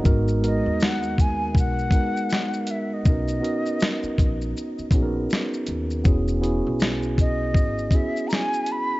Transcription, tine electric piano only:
0.00 0.36 G#3 medium
0.00 0.37 B3 medium
0.00 0.27 D#5 medium
0.04 0.37 D#4 medium
0.04 0.37 F#4 medium
0.04 0.38 A#4 loud
0.42 1.66 G#3 medium
0.42 1.66 B3 medium
0.42 1.66 D#4 medium
0.42 1.67 F#4 medium
0.42 1.67 A#4 medium
1.92 2.87 G#3 medium
1.92 2.88 B3 medium
1.92 2.88 D#4 medium
1.92 2.88 F#4 medium
1.92 2.89 A#4 medium
3.07 3.38 B3 medium
3.07 3.38 C#4 medium
3.07 3.39 D#4 medium
3.07 3.39 F#4 medium
3.07 3.39 A#4 medium
3.40 4.65 B3 medium
3.40 4.65 C#4 medium
3.40 4.66 D#4 medium
3.40 4.66 F#4 medium
3.40 4.66 A#4 medium
4.93 5.88 B3 medium
4.93 5.88 C#4 medium
4.93 5.89 D#4 medium
4.93 5.89 F#4 medium
4.93 5.02 G#4 medium
5.03 5.93 A#4 medium
6.04 6.37 B3 medium
6.04 6.37 C#4 medium
6.04 6.38 E4 medium
6.04 6.38 F#4 medium
6.04 6.38 G#4 loud
6.41 7.65 B3 medium
6.41 7.66 C#4 medium
6.41 7.66 E4 medium
6.41 7.66 F#4 medium
6.41 7.67 G#4 medium
7.92 8.87 B3 medium
7.92 8.88 C#4 medium
7.92 8.88 E4 medium
7.92 8.88 F#4 medium
7.92 8.89 G#4 medium

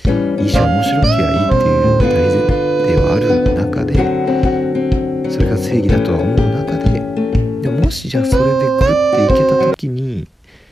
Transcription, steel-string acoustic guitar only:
0.06 0.51 A2 medium
0.06 1.99 E3 medium
0.06 1.35 G3 medium
0.06 0.37 C#4 medium
0.38 0.54 C#4 medium
0.54 0.99 A2 medium
0.54 0.84 C#4 medium
0.86 1.98 C#4 medium
1.03 1.48 A2 medium
1.36 1.99 G3 medium
1.51 1.82 B2 medium
1.83 2.00 A2 medium
2.01 2.46 G2 medium
2.01 3.95 D3 medium
2.01 3.28 B3 medium
2.01 2.32 D4 medium
2.01 2.48 F4 medium
2.32 2.79 D4 medium
2.48 2.93 G2 medium
2.48 3.93 F4 medium
2.79 3.93 D4 medium
2.97 3.42 G2 medium
3.29 3.93 B3 medium
3.46 3.76 F2 medium
3.76 3.94 E2 medium
3.96 4.40 D2 medium
3.96 5.89 D3 medium
3.96 5.23 F#3 medium
3.96 4.26 C4 medium
3.96 4.44 F#4 medium
4.27 4.74 C4 medium
4.43 4.89 D2 medium
4.43 5.88 F#4 medium
4.75 5.88 C4 medium
4.92 5.37 D2 medium
5.24 5.89 F#3 medium
5.40 5.70 F#2 medium
5.71 5.89 G2 medium
5.89 6.35 A2 medium
5.89 7.82 E3 medium
5.89 7.15 A3 medium
5.89 6.18 C#4 medium
5.89 6.37 G4 medium
6.19 6.66 C#4 medium
6.37 6.83 A2 medium
6.37 7.82 G4 medium
6.67 7.64 C#4 medium
6.84 7.30 A2 medium
7.16 7.81 A3 medium
7.32 7.79 A2 medium
7.66 7.82 C#4 soft
7.82 8.28 D2 medium
8.14 9.29 C4 medium
8.32 8.77 D2 medium
8.81 9.26 D2 medium
9.12 9.74 F#4 medium
9.29 9.74 D2 medium
9.29 9.74 C4 medium
9.60 9.74 F#3 medium

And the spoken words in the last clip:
いいし面白きゃいいっていう大前提はある中でそれが正義だとは思う中ででももしじゃあそれでグッていけた時に